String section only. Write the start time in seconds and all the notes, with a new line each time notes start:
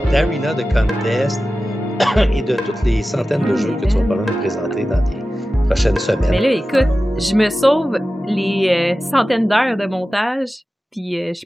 Already playing: F5
0.05 C3 G3 A3 D#4
3.42 C3 G#3 A#3
6.81 C#3 F#3 A#3 D#4 F4